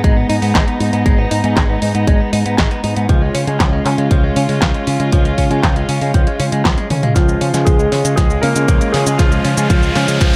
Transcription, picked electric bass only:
0, 0, Header, 1, 2, 480
1, 0, Start_track
1, 0, Tempo, 508475
1, 999, Time_signature, 4, 2, 24, 8
1, 9775, End_track
2, 0, Start_track
2, 0, Title_t, "Picked electric bass"
2, 0, Program_c, 0, 34
2, 38, Note_on_c, 0, 32, 88
2, 216, Note_off_c, 0, 32, 0
2, 278, Note_on_c, 0, 44, 91
2, 367, Note_off_c, 0, 44, 0
2, 397, Note_on_c, 0, 44, 83
2, 487, Note_off_c, 0, 44, 0
2, 519, Note_on_c, 0, 32, 85
2, 608, Note_off_c, 0, 32, 0
2, 758, Note_on_c, 0, 44, 86
2, 848, Note_off_c, 0, 44, 0
2, 878, Note_on_c, 0, 44, 91
2, 967, Note_off_c, 0, 44, 0
2, 998, Note_on_c, 0, 32, 98
2, 1177, Note_off_c, 0, 32, 0
2, 1239, Note_on_c, 0, 44, 92
2, 1328, Note_off_c, 0, 44, 0
2, 1359, Note_on_c, 0, 44, 99
2, 1448, Note_off_c, 0, 44, 0
2, 1478, Note_on_c, 0, 32, 101
2, 1657, Note_off_c, 0, 32, 0
2, 1718, Note_on_c, 0, 44, 99
2, 1807, Note_off_c, 0, 44, 0
2, 1838, Note_on_c, 0, 44, 80
2, 1927, Note_off_c, 0, 44, 0
2, 1958, Note_on_c, 0, 32, 97
2, 2048, Note_off_c, 0, 32, 0
2, 2197, Note_on_c, 0, 44, 83
2, 2287, Note_off_c, 0, 44, 0
2, 2317, Note_on_c, 0, 44, 83
2, 2407, Note_off_c, 0, 44, 0
2, 2438, Note_on_c, 0, 32, 79
2, 2527, Note_off_c, 0, 32, 0
2, 2679, Note_on_c, 0, 44, 81
2, 2768, Note_off_c, 0, 44, 0
2, 2798, Note_on_c, 0, 44, 99
2, 2887, Note_off_c, 0, 44, 0
2, 2918, Note_on_c, 0, 37, 101
2, 3097, Note_off_c, 0, 37, 0
2, 3158, Note_on_c, 0, 49, 87
2, 3248, Note_off_c, 0, 49, 0
2, 3279, Note_on_c, 0, 49, 101
2, 3368, Note_off_c, 0, 49, 0
2, 3399, Note_on_c, 0, 37, 110
2, 3577, Note_off_c, 0, 37, 0
2, 3638, Note_on_c, 0, 49, 96
2, 3728, Note_off_c, 0, 49, 0
2, 3757, Note_on_c, 0, 49, 81
2, 3847, Note_off_c, 0, 49, 0
2, 3879, Note_on_c, 0, 37, 90
2, 4057, Note_off_c, 0, 37, 0
2, 4118, Note_on_c, 0, 49, 95
2, 4207, Note_off_c, 0, 49, 0
2, 4238, Note_on_c, 0, 49, 81
2, 4327, Note_off_c, 0, 49, 0
2, 4358, Note_on_c, 0, 37, 84
2, 4448, Note_off_c, 0, 37, 0
2, 4599, Note_on_c, 0, 49, 86
2, 4688, Note_off_c, 0, 49, 0
2, 4719, Note_on_c, 0, 49, 90
2, 4808, Note_off_c, 0, 49, 0
2, 4839, Note_on_c, 0, 37, 101
2, 5017, Note_off_c, 0, 37, 0
2, 5079, Note_on_c, 0, 49, 89
2, 5168, Note_off_c, 0, 49, 0
2, 5198, Note_on_c, 0, 49, 103
2, 5287, Note_off_c, 0, 49, 0
2, 5319, Note_on_c, 0, 37, 109
2, 5497, Note_off_c, 0, 37, 0
2, 5557, Note_on_c, 0, 49, 98
2, 5647, Note_off_c, 0, 49, 0
2, 5678, Note_on_c, 0, 49, 84
2, 5767, Note_off_c, 0, 49, 0
2, 5798, Note_on_c, 0, 37, 99
2, 5888, Note_off_c, 0, 37, 0
2, 6038, Note_on_c, 0, 49, 93
2, 6127, Note_off_c, 0, 49, 0
2, 6158, Note_on_c, 0, 49, 94
2, 6247, Note_off_c, 0, 49, 0
2, 6278, Note_on_c, 0, 37, 90
2, 6367, Note_off_c, 0, 37, 0
2, 6518, Note_on_c, 0, 49, 88
2, 6608, Note_off_c, 0, 49, 0
2, 6637, Note_on_c, 0, 49, 84
2, 6727, Note_off_c, 0, 49, 0
2, 6758, Note_on_c, 0, 37, 99
2, 6937, Note_off_c, 0, 37, 0
2, 6996, Note_on_c, 0, 49, 89
2, 7087, Note_off_c, 0, 49, 0
2, 7117, Note_on_c, 0, 49, 100
2, 7207, Note_off_c, 0, 49, 0
2, 7238, Note_on_c, 0, 37, 102
2, 7416, Note_off_c, 0, 37, 0
2, 7477, Note_on_c, 0, 49, 93
2, 7567, Note_off_c, 0, 49, 0
2, 7597, Note_on_c, 0, 49, 79
2, 7687, Note_off_c, 0, 49, 0
2, 7718, Note_on_c, 0, 37, 88
2, 7897, Note_off_c, 0, 37, 0
2, 7958, Note_on_c, 0, 49, 92
2, 8047, Note_off_c, 0, 49, 0
2, 8078, Note_on_c, 0, 49, 81
2, 8168, Note_off_c, 0, 49, 0
2, 8197, Note_on_c, 0, 37, 83
2, 8287, Note_off_c, 0, 37, 0
2, 8437, Note_on_c, 0, 49, 86
2, 8527, Note_off_c, 0, 49, 0
2, 8558, Note_on_c, 0, 49, 92
2, 8648, Note_off_c, 0, 49, 0
2, 8677, Note_on_c, 0, 37, 95
2, 8856, Note_off_c, 0, 37, 0
2, 8918, Note_on_c, 0, 49, 91
2, 9007, Note_off_c, 0, 49, 0
2, 9038, Note_on_c, 0, 49, 103
2, 9127, Note_off_c, 0, 49, 0
2, 9158, Note_on_c, 0, 37, 106
2, 9337, Note_off_c, 0, 37, 0
2, 9398, Note_on_c, 0, 49, 97
2, 9488, Note_off_c, 0, 49, 0
2, 9519, Note_on_c, 0, 49, 83
2, 9608, Note_off_c, 0, 49, 0
2, 9638, Note_on_c, 0, 37, 95
2, 9727, Note_off_c, 0, 37, 0
2, 9775, End_track
0, 0, End_of_file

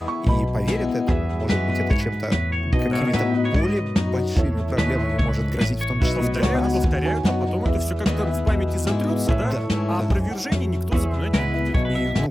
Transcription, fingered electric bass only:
0, 0, Header, 1, 3, 480
1, 0, Start_track
1, 0, Key_signature, 4, "major"
1, 0, Tempo, 409836
1, 1279, Time_signature, 4, 2, 24, 8
1, 14364, End_track
2, 0, Start_track
2, 0, Title_t, "Fingered electric bass"
2, 0, Program_c, 0, 33
2, 312, Note_on_c, 0, 35, 91
2, 1030, Note_off_c, 0, 35, 0
2, 1273, Note_on_c, 0, 40, 88
2, 1742, Note_off_c, 0, 40, 0
2, 1768, Note_on_c, 0, 42, 102
2, 2230, Note_off_c, 0, 42, 0
2, 2239, Note_on_c, 0, 44, 93
2, 2705, Note_off_c, 0, 44, 0
2, 2725, Note_on_c, 0, 40, 95
2, 3188, Note_off_c, 0, 40, 0
2, 3194, Note_on_c, 0, 47, 89
2, 3662, Note_off_c, 0, 47, 0
2, 3679, Note_on_c, 0, 45, 99
2, 4145, Note_off_c, 0, 45, 0
2, 4151, Note_on_c, 0, 44, 93
2, 4621, Note_off_c, 0, 44, 0
2, 4638, Note_on_c, 0, 42, 97
2, 5104, Note_off_c, 0, 42, 0
2, 5117, Note_on_c, 0, 40, 95
2, 5584, Note_off_c, 0, 40, 0
2, 5596, Note_on_c, 0, 39, 107
2, 6063, Note_off_c, 0, 39, 0
2, 6080, Note_on_c, 0, 37, 99
2, 6546, Note_off_c, 0, 37, 0
2, 6566, Note_on_c, 0, 33, 101
2, 7029, Note_off_c, 0, 33, 0
2, 7050, Note_on_c, 0, 35, 98
2, 7511, Note_off_c, 0, 35, 0
2, 7526, Note_on_c, 0, 37, 102
2, 7989, Note_off_c, 0, 37, 0
2, 8012, Note_on_c, 0, 39, 95
2, 8472, Note_off_c, 0, 39, 0
2, 8480, Note_on_c, 0, 42, 97
2, 8946, Note_off_c, 0, 42, 0
2, 8968, Note_on_c, 0, 40, 89
2, 9430, Note_off_c, 0, 40, 0
2, 9441, Note_on_c, 0, 39, 104
2, 9906, Note_off_c, 0, 39, 0
2, 9924, Note_on_c, 0, 40, 94
2, 10388, Note_off_c, 0, 40, 0
2, 10404, Note_on_c, 0, 44, 101
2, 10868, Note_off_c, 0, 44, 0
2, 10878, Note_on_c, 0, 45, 97
2, 11345, Note_off_c, 0, 45, 0
2, 11363, Note_on_c, 0, 44, 105
2, 11827, Note_off_c, 0, 44, 0
2, 11833, Note_on_c, 0, 42, 93
2, 12060, Note_off_c, 0, 42, 0
2, 12320, Note_on_c, 0, 41, 100
2, 12786, Note_off_c, 0, 41, 0
2, 12794, Note_on_c, 0, 40, 97
2, 13263, Note_off_c, 0, 40, 0
2, 13273, Note_on_c, 0, 37, 108
2, 13742, Note_off_c, 0, 37, 0
2, 13760, Note_on_c, 0, 35, 94
2, 14226, Note_off_c, 0, 35, 0
2, 14238, Note_on_c, 0, 33, 100
2, 14364, Note_off_c, 0, 33, 0
2, 14364, End_track
3, 0, Start_track
3, 0, Title_t, "Muted fingered electric bass strokes"
3, 12077, Note_on_c, 9, 29, 43
3, 12194, Note_off_c, 9, 29, 0
3, 14364, End_track
0, 0, End_of_file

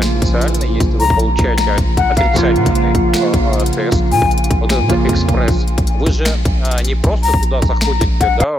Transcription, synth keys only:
0, 0, Header, 1, 2, 480
1, 0, Start_track
1, 0, Key_signature, -5, "minor"
1, 0, Tempo, 389610
1, 989, Time_signature, 4, 2, 24, 8
1, 10397, End_track
2, 0, Start_track
2, 0, Title_t, "Synth keys"
2, 0, Program_c, 0, 88
2, 0, Control_c, 0, 64, 127
2, 0, Note_on_c, 0, 49, 75
2, 0, Note_on_c, 0, 53, 74
2, 0, Note_on_c, 0, 58, 72
2, 0, Note_on_c, 0, 65, 85
2, 2845, Note_off_c, 0, 49, 0
2, 2855, Note_off_c, 0, 53, 0
2, 2864, Note_off_c, 0, 58, 0
2, 2875, Note_off_c, 0, 65, 0
2, 2877, Note_on_c, 0, 49, 78
2, 2896, Note_on_c, 0, 53, 68
2, 2916, Note_on_c, 0, 58, 74
2, 2925, Control_c, 0, 64, 0
2, 2935, Note_on_c, 0, 65, 89
2, 3106, Control_c, 0, 64, 127
2, 5964, Note_off_c, 0, 49, 0
2, 5973, Note_off_c, 0, 53, 0
2, 5983, Note_off_c, 0, 58, 0
2, 5993, Note_off_c, 0, 65, 0
2, 6015, Note_on_c, 0, 49, 62
2, 6024, Note_on_c, 0, 53, 59
2, 6035, Note_on_c, 0, 58, 62
2, 6044, Note_on_c, 0, 65, 70
2, 6742, Note_off_c, 0, 49, 0
2, 6747, Note_off_c, 0, 53, 0
2, 6752, Note_off_c, 0, 58, 0
2, 6757, Note_off_c, 0, 65, 0
2, 6767, Control_c, 0, 64, 0
2, 10397, End_track
0, 0, End_of_file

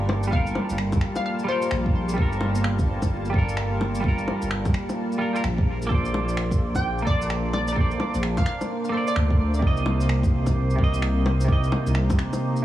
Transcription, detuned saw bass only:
0, 0, Header, 1, 2, 480
1, 0, Start_track
1, 0, Key_signature, -2, "minor"
1, 0, Tempo, 465116
1, 331, Time_signature, 4, 2, 24, 8
1, 13051, End_track
2, 0, Start_track
2, 0, Title_t, "Detuned saw bass"
2, 0, Program_c, 0, 39
2, 0, Note_on_c, 0, 31, 100
2, 560, Note_off_c, 0, 31, 0
2, 721, Note_on_c, 0, 31, 85
2, 1040, Note_off_c, 0, 31, 0
2, 1767, Note_on_c, 0, 34, 91
2, 2238, Note_off_c, 0, 34, 0
2, 2249, Note_on_c, 0, 31, 99
2, 4399, Note_off_c, 0, 31, 0
2, 4564, Note_on_c, 0, 31, 81
2, 4881, Note_off_c, 0, 31, 0
2, 5612, Note_on_c, 0, 34, 95
2, 6080, Note_off_c, 0, 34, 0
2, 6093, Note_on_c, 0, 34, 95
2, 8241, Note_off_c, 0, 34, 0
2, 8403, Note_on_c, 0, 34, 86
2, 8721, Note_off_c, 0, 34, 0
2, 9453, Note_on_c, 0, 38, 102
2, 9921, Note_off_c, 0, 38, 0
2, 9932, Note_on_c, 0, 36, 102
2, 12080, Note_off_c, 0, 36, 0
2, 12241, Note_on_c, 0, 36, 80
2, 12560, Note_off_c, 0, 36, 0
2, 13051, End_track
0, 0, End_of_file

